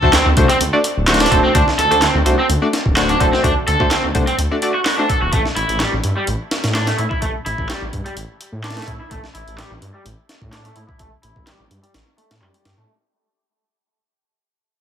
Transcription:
Already playing: overdriven electric guitar A4
0.02 detuned saw bass D2, synth stab A3 D4 F#4 C5, kick
0.13 overdriven electric guitar C4, snare, clap, closed hi-hat
0.26 detuned saw bass D2
0.37 detuned saw bass C2, synth stab A3 D4 F#4 C5, kick, closed hi-hat
0.49 overdriven electric guitar C4, closed hi-hat
0.61 detuned saw bass D2, closed hi-hat
0.73 synth stab A3 D4 F#4 D5
0.84 closed hi-hat
0.97 detuned saw bass D1
1.08 synth stab A3 D4 F#4 C5, overdriven electric guitar F#4, snare, clap, closed hi-hat
1.14 snare, closed hi-hat
1.20 overdriven electric guitar D4, snare, closed hi-hat
1.26 snare, closed hi-hat
1.31 detuned saw bass D1, synth stab A3 D4 F#4 C5, overdriven electric guitar A4, kick, closed hi-hat
1.44 overdriven electric guitar C4
1.55 detuned saw bass D2, synth stab A3 D4 F#4 C5, overdriven electric guitar D4, kick, closed hi-hat
1.68 snare
1.79 detuned saw bass D2, overdriven electric guitar A4, closed hi-hat
1.91 detuned saw bass D2, synth stab A3 D4 F#4 C5, closed hi-hat
2.02 overdriven electric guitar C4, snare, clap, closed hi-hat
2.15 detuned saw bass D2
2.25 detuned saw bass C2, synth stab A3 D4 F#4 C5, closed hi-hat
2.39 overdriven electric guitar C4
2.49 detuned saw bass D2, closed hi-hat
2.62 synth stab A3 D4 F#4 D5
2.73 snare, closed hi-hat
2.85 detuned saw bass D1, kick
2.96 synth stab A3 D4 F#4 C5, overdriven electric guitar F#4, snare, clap, closed hi-hat
3.09 overdriven electric guitar D4, closed hi-hat
3.20 detuned saw bass D1, synth stab A3 D4 F#4 C5, overdriven electric guitar A4, kick, closed hi-hat
3.33 overdriven electric guitar C4, snare
3.44 detuned saw bass D2, synth stab A3 D4 F#4 C5, overdriven electric guitar D4, kick, closed hi-hat
3.67 detuned saw bass D2, overdriven electric guitar A4, closed hi-hat
3.80 detuned saw bass D2, synth stab A3 D4 F#4 C5, kick
3.91 overdriven electric guitar C4, snare, clap, closed hi-hat
4.04 detuned saw bass D2
4.14 detuned saw bass C2, synth stab A3 D4 F#4 C5, kick, closed hi-hat
4.27 overdriven electric guitar C4, closed hi-hat
4.38 detuned saw bass D2, closed hi-hat
4.51 synth stab A3 D4 F#4 D5
4.62 synth stab A3 D4 F#4 D5, closed hi-hat
4.74 overdriven electric guitar F#4
4.85 overdriven electric guitar F#4, snare, clap, open hi-hat
4.98 synth stab A3 D4 F#4 C5, overdriven electric guitar D4
5.09 overdriven electric guitar A4, kick, closed hi-hat
5.22 detuned saw bass D1, overdriven electric guitar F#4
5.33 detuned saw bass A1, overdriven electric guitar A3, kick, closed hi-hat
5.46 snare
5.56 detuned saw bass A1, overdriven electric guitar E4, closed hi-hat
5.69 detuned saw bass A1, closed hi-hat
5.80 overdriven electric guitar G3, snare, clap, closed hi-hat
5.93 detuned saw bass A1
6.04 detuned saw bass G2, closed hi-hat
6.17 overdriven electric guitar G3
6.27 detuned saw bass A1, closed hi-hat
6.51 snare, closed hi-hat
6.64 detuned saw bass A2, snare, closed hi-hat
6.75 overdriven electric guitar D4, snare, clap, closed hi-hat
6.87 overdriven electric guitar A3, snare, closed hi-hat
6.98 detuned saw bass A2, overdriven electric guitar E4, closed hi-hat
7.10 overdriven electric guitar E4, kick
7.22 detuned saw bass A1, overdriven electric guitar A3, kick, closed hi-hat
7.46 detuned saw bass A1, overdriven electric guitar E4, closed hi-hat
7.58 detuned saw bass A1, kick
7.69 overdriven electric guitar G3, snare, clap, closed hi-hat
7.82 detuned saw bass A1
7.93 detuned saw bass G2, kick, closed hi-hat
8.06 overdriven electric guitar G3, closed hi-hat
8.17 detuned saw bass A1, closed hi-hat
8.41 closed hi-hat
8.52 detuned saw bass A2
8.64 overdriven electric guitar D4, snare, clap, closed hi-hat
8.70 snare, closed hi-hat
8.77 overdriven electric guitar A3, snare, closed hi-hat
8.82 snare, closed hi-hat
8.87 detuned saw bass A2, overdriven electric guitar E4, kick, closed hi-hat
9.00 overdriven electric guitar E4
9.11 detuned saw bass A1, overdriven electric guitar A3, kick, closed hi-hat
9.24 snare
9.35 detuned saw bass A1, overdriven electric guitar E4, closed hi-hat
9.47 detuned saw bass A1, closed hi-hat
9.58 overdriven electric guitar G3, snare, clap, closed hi-hat
9.71 detuned saw bass A1
9.82 detuned saw bass G2, closed hi-hat
9.94 overdriven electric guitar G3
10.05 detuned saw bass A1, closed hi-hat
10.29 snare, closed hi-hat
10.41 detuned saw bass A2, kick
10.52 overdriven electric guitar D4, snare, clap, closed hi-hat
10.64 overdriven electric guitar A3, closed hi-hat
10.76 detuned saw bass A2, overdriven electric guitar E4, closed hi-hat
10.89 overdriven electric guitar E4, kick
10.99 detuned saw bass A1, overdriven electric guitar A3, kick, closed hi-hat
11.23 detuned saw bass A1, overdriven electric guitar E4, closed hi-hat
11.36 detuned saw bass A1, kick
11.47 overdriven electric guitar G3, snare, clap, closed hi-hat
11.60 detuned saw bass A1
11.71 detuned saw bass G2, closed hi-hat
11.83 overdriven electric guitar G3, closed hi-hat
11.94 detuned saw bass A1, snare, closed hi-hat
12.18 overdriven electric guitar A3, closed hi-hat
12.31 detuned saw bass A2, snare, closed hi-hat
12.41 detuned saw bass F#2, overdriven electric guitar G3, clap
12.54 overdriven electric guitar G3, closed hi-hat
12.65 detuned saw bass G2, overdriven electric guitar G4, snare, closed hi-hat
12.78 detuned saw bass A2, overdriven electric guitar A3

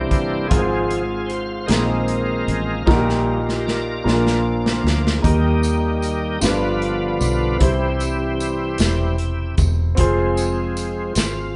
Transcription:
Already playing: fingered electric bass C2, grand piano C3 C4 E4 G4 A#4, tonewheel organ E3 G3 A#3 D4
0.09 fingered electric bass G1, tonewheel organ C5, kick, closed hi-hat
0.48 fingered electric bass G#1, grand piano G#2 C4 F4 G#4, tonewheel organ F3 G#3 C4 F4 G#4, kick, closed hi-hat
0.52 grand piano A#4
0.58 grand piano C5
0.91 closed hi-hat
1.26 tonewheel organ C5, closed hi-hat
1.61 tonewheel organ C5
1.66 fingered electric bass A#1, tonewheel organ D#3 G#3 C4 F4 A#4, grand piano A#3 C4 D#4, closed hi-hat
1.70 grand piano G#4 A#4, snare
2.08 closed hi-hat
2.48 fingered electric bass A1, closed hi-hat
2.86 fingered electric bass A#1, grand piano A#2 A#3 D#4 F#4 A#4, tonewheel organ D#3 G3 A#3, kick, snare
2.94 grand piano G4
3.09 snare
3.49 snare
3.58 tonewheel organ G4
3.67 tonewheel organ A#3 F4 D5, snare
4.04 fingered electric bass A#1, grand piano A#2 A#3 D4 F4 G#4, tonewheel organ F3 A#3, snare
4.13 grand piano A#4
4.27 snare
4.66 snare
4.84 fingered electric bass D2, snare
5.07 snare
5.18 tonewheel organ G#4
5.22 fingered electric bass D#2, grand piano D#3 A#3 D#4 G4 A#4, tonewheel organ D#3 G3 A#3 D#4 G4, kick, closed hi-hat
5.63 closed hi-hat, tambourine
6.02 closed hi-hat, tambourine
6.41 fingered electric bass G1, grand piano G2 D4 F4 G4 B4, tonewheel organ D3 F3 B3 D4 F4 B4, snare, closed hi-hat, tambourine
6.82 closed hi-hat
7.21 fingered electric bass B1, closed hi-hat, tambourine
7.58 fingered electric bass C2, grand piano C3 C4 E4 G4, tonewheel organ E3, kick, closed hi-hat
7.62 tonewheel organ G3 C4 E4 G4, grand piano C5
8.00 closed hi-hat, tambourine
8.40 closed hi-hat, tambourine
8.78 fingered electric bass E1, tonewheel organ E3 G3, snare, closed hi-hat, tambourine
8.82 tonewheel organ C4
9.18 closed hi-hat
9.58 fingered electric bass E1, kick, closed hi-hat, tambourine
9.95 fingered electric bass F1, tonewheel organ F3 G#3, grand piano C4 F4 G#4, kick, closed hi-hat
9.99 tonewheel organ C4, grand piano C5
10.37 closed hi-hat, tambourine
10.77 closed hi-hat, tambourine
11.15 fingered electric bass G#1, tonewheel organ F4, snare, closed hi-hat, tambourine

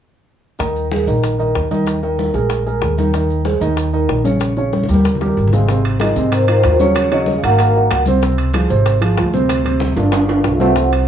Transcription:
0.59 upright bass D#2, grand piano D#3 D#4 D#5, high bongo, high conga, maracas
0.76 high conga, maracas
0.91 grand piano G#3 G#4 A#4, high bongo, high conga, maracas
1.07 upright bass A#1, grand piano D#3 D#4 D#5, high conga, maracas
1.23 high bongo, high conga, maracas
1.39 grand piano D#3 D#4 D#5, high conga, maracas
1.55 upright bass D#2, high bongo, low bongo, high conga, maracas
1.71 grand piano D#3 D#4 D#5, high conga, maracas
1.87 high bongo, maracas
2.03 grand piano D#3 D#4 D#5, high bongo, high conga, maracas
2.19 high bongo, high conga, maracas
2.34 upright bass A#1, grand piano G#3 G#4 A#4, high bongo, maracas
2.50 high bongo, high conga, maracas
2.66 grand piano G#3 G#4 A#4, high conga, maracas
2.82 upright bass D#2, high bongo, low bongo, high conga, maracas
2.98 grand piano D#3 D#4 D#5, high bongo, high conga, maracas
3.14 grand piano D#3 D#4 D#5, high bongo, maracas
3.30 high conga, maracas
3.45 grand piano G#3 G#4 C5, high bongo, high conga, maracas
3.61 upright bass D#2, grand piano D#3 D#4 D#5, high conga, maracas
3.77 high bongo, high conga, maracas
3.93 grand piano D#3 D#4 D#5, high conga, maracas
4.09 upright bass A#1, high bongo, low bongo, high conga, maracas
4.25 grand piano C#3 C#4 C#5, high conga, maracas
4.40 high bongo, high conga, maracas
4.56 grand piano C#3 C#4 C#5, high bongo, high conga, maracas
4.73 high bongo, high conga, maracas
4.84 high conga
4.89 upright bass D#2, grand piano G3 G4 A#4, high bongo, maracas
4.94 high conga
5.04 high bongo, low conga, maracas
5.15 low conga
5.21 grand piano G3 G4 A#4, high bongo, maracas
5.26 low conga
5.37 upright bass G#1, maracas
5.47 low conga
5.52 grand piano C3 C4 C5, trombone G#3, vibraphone F5, low bongo, maracas
5.58 low conga
5.68 grand piano C3 C4 C5, high bongo, high conga, maracas
5.84 high conga, high timbale, maracas
6.00 grand piano D#3 D#4 F4, trombone G#3, vibraphone D#5, high bongo, high conga, high timbale, maracas
6.16 upright bass G#2, grand piano C3 C4 C5, high conga, maracas
6.32 trombone D#3, vibraphone C5, high bongo, high conga, high timbale, maracas
6.47 grand piano D#3 D#4 F4, trombone D#3, vibraphone C5, high conga, high timbale, maracas
6.63 upright bass D#2, high bongo, low bongo, high conga, high timbale, low timbale, maracas
6.79 grand piano C#3 C#4 C#5, trombone F#3, vibraphone C#5, high conga, maracas
6.95 high bongo, high conga, high timbale, maracas
7.11 grand piano C#3 C#4 C#5, trombone F#3, vibraphone D#5, high bongo, high conga, high timbale, maracas
7.26 high bongo, high conga, maracas
7.37 trombone G#3, vibraphone F5
7.43 upright bass G#1, grand piano D#3 D#4 F#4, trombone A#3, vibraphone F#5, high bongo, high timbale, maracas
7.58 high bongo, high conga, high timbale, maracas
7.75 grand piano D#3 D#4 F#4, high conga, maracas
7.90 upright bass C#2, high bongo, low bongo, high conga, high timbale, maracas
8.06 grand piano C3 C4 C5, high bongo, high conga, maracas
8.22 grand piano C3 C4 C5, high bongo, high conga, maracas
8.38 high conga, high timbale, maracas
8.54 grand piano F3 F4 G#4, high bongo, high conga, high timbale, maracas
8.70 upright bass G#1, grand piano C3 C4 C5, high conga, maracas
8.86 high bongo, high conga, high timbale, maracas
9.01 grand piano F3 F4 G#4, high conga, high timbale, maracas
9.17 upright bass D2, high bongo, low bongo, high conga, high timbale, low timbale, maracas
9.34 grand piano C3 C4 C5, high conga, maracas
9.49 high bongo, high conga, high timbale, maracas
9.65 grand piano C3 C4 C5, high bongo, high conga, high timbale, maracas
9.80 high bongo, high conga, maracas
9.97 upright bass G1, grand piano D3 D4 F4, high bongo, high timbale, maracas
10.12 high bongo, high conga, high timbale, maracas
10.28 grand piano D3 D4 F4, high conga, high timbale, maracas
10.44 upright bass C2, high bongo, low bongo, high conga, low timbale, maracas
10.53 trombone A3, vibraphone F5
10.60 grand piano C3 C4 C5, trombone A3, vibraphone F#5, high bongo, high conga, low timbale, maracas
10.76 grand piano C3 C4 C5, high bongo, high conga, maracas
10.92 high conga, high timbale, maracas

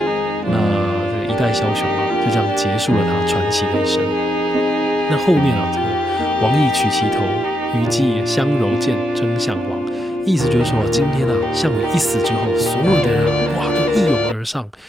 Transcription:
Already playing: upright piano F2 C4 D#4 G#4, ambient pad D#3 G#3 C5, violin G#4
0.07 viola D#4
0.46 upright piano F2, viola D4, violin F4, ambient pad G4 A#4 D5
1.28 upright piano A#3 D4 G4, viola D4, violin G4
1.69 viola D#4
2.10 upright piano A#3 D4 G4, viola F4
2.50 viola D4
2.91 upright piano F2, ambient pad D#4 G#4 C5, viola D#4, violin G#4
3.73 upright piano C4 D#4 G#4, violin A#4
4.15 violin G#4
4.54 upright piano C4 D#4 G#4
5.36 upright piano F2, viola D#4, violin G4, ambient pad G4 A#4
5.77 viola F4
6.19 upright piano A#3 D#4 G4, viola D#4
7.01 upright piano A#3 D#4 G4, viola F4
7.44 viola D#4
7.86 upright piano A#2, viola D4, ambient pad D4 F4 C5, violin F4
8.71 upright piano C4 D4 F4
9.56 upright piano C4 D4 F4
10.39 upright piano D#2, ambient pad D#4 F4 A#4, viola F4, violin A#4
10.60 viola D#4, violin G4
10.66 upright piano A#2
10.81 viola F4, violin A#4
10.94 upright piano A#3
11.01 viola D#4, violin G4
11.21 upright piano F4, viola F4, violin A#4
11.42 viola D#4, violin G4
11.49 upright piano G4
11.63 viola F4, violin A#4
11.77 upright piano A#4
11.83 viola D#4, violin G4
12.04 viola F4, upright piano G4, violin A#4
12.23 viola D#4, violin G4
12.32 upright piano A#3
12.44 viola F4, violin A#4
12.60 upright piano A#2
12.66 viola D#4, violin G4
12.86 upright piano D2, ambient pad D4, viola F4, violin D5
13.04 viola D4, violin A#4
13.14 upright piano D3
13.26 viola F4, violin D5
13.41 upright piano A#3
13.46 viola D4, violin A#4
13.67 upright piano D4, viola F4, violin D5
13.87 viola D4, violin A#4
13.96 upright piano F4
14.07 viola F4, violin D5
14.23 upright piano A#4
14.29 viola D4, violin A#4

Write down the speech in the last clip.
那这个一代枭雄啊，就这样结束了他传奇的一生。那后面啊，这个王毅取其头，虞姬相柔剑争项王，意思就是说，今天啊，项羽一死之后，所有的人啊，哇，就一涌而上，